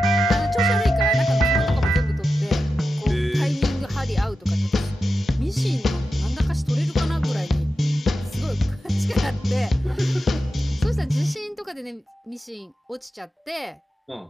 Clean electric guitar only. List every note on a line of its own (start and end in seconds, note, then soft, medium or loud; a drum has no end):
0.03 0.17 G4 medium
0.03 0.17 B4 medium
0.03 0.17 G5 medium
0.17 0.33 G4 medium
0.17 0.33 B4 medium
0.17 0.32 F5 medium
0.45 muted clean electric guitar stroke medium
0.58 0.78 G4 medium
0.58 0.72 B4 medium
0.58 0.71 F5 medium
0.72 muted clean electric guitar stroke soft
0.86 muted clean electric guitar stroke soft
1.00 1.12 G4 medium
1.00 1.12 B4 medium
1.00 1.12 E5 loud
1.13 muted clean electric guitar stroke soft
1.27 muted clean electric guitar stroke medium
1.40 1.61 G4 medium
1.40 1.54 B4 medium
1.40 1.54 E5 medium
1.55 muted clean electric guitar stroke soft
1.68 muted clean electric guitar stroke soft
1.83 1.99 G4 medium
1.83 1.98 B4 medium
1.83 1.98 E5 medium